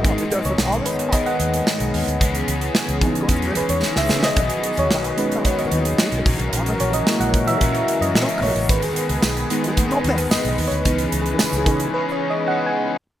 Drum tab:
HH |xxxx-xxxxxxx-xox|xxxx-xxxxxxx----|xxxx-xxxxxxx-xox|xxxx-xxxxxxx-xox|
TB |----------------|----------------|----------------|----------------|
SD |----o-------o---|----o-------oooo|----o-------o---|----o-------o---|
BD |o-------o-------|o-----o-o-------|o-------o-----o-|------o-o-------|

HH |xxxx-xxxxxxx-xox|xxxx-xxx--------|
TB |----x-------x---|----x-----------|
SD |----o-------o---|----o-----------|
BD |o-------o-------|o-----o---------|